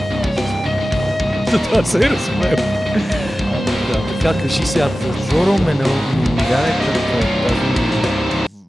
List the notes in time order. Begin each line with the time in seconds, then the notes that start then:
Already playing: D#5
0.10 C1 C2 G2
0.24 C2 G2 C#5, kick
0.37 C1 C2 G2 G5, snare, open hi-hat
0.65 C1 C2 G2 D#5
0.81 C2 G2
0.92 C1 C2 G2, kick, open hi-hat
1.19 C1 C2 G2, kick
1.34 C2 G2
1.47 D#1 D#2 A#2 D#3, snare, open hi-hat
1.75 A#1 D#2 A#2, kick
1.89 D#2 A#2
2.02 C1 C2 G2 C3 C5, kick, open hi-hat
2.29 C1 C2 G2
2.41 C2 G2 D#5, kick
2.57 C1 C2 G2, snare, open hi-hat
2.83 C1 D#5
2.87 C2 G2
2.99 C2 G2
3.10 C1 C2 G2 C5, kick, open hi-hat
3.39 C1 C2 G2, kick
3.55 C2 G2
3.66 C1 C2 G2 C3, snare, open hi-hat
3.93 C1 C2 G2, kick
4.08 C2 G2
4.21 C1 C2 G2, kick, open hi-hat
4.48 C1 C2 G2
4.62 C2 G2, kick
4.75 C1 C2 G2, snare, open hi-hat
5.02 C1 C2 G2
5.16 C2 G2
5.29 G1 G2 D3 G3, kick, open hi-hat
5.57 G1 G2 D3, kick
5.71 G2 D3
5.82 G#1 G#2 D#3 G#3, snare, open hi-hat
5.87 G#3
6.12 G#1 G#2 D#3, high tom
6.25 G#2 D#3, kick
6.38 C1 C2 G2 C3 C5 F5, kick, crash
6.65 C1 C2 G2 C3, ride
6.80 G4 D#5, snare
6.93 C1 C2 G2 C3, snare, ride
7.19 C1 C2 G2 C3 F4 C#5, kick, ride
7.49 C1 C2 G2 C3 D#4 C5, kick, ride
7.76 A#1 C2 G2 C3, kick, ride
7.91 snare
8.01 C1 C2 G2 C3 D#4 C5, snare, ride
8.05 C2 G2 C3
8.31 C1 C2 G2 C3, ride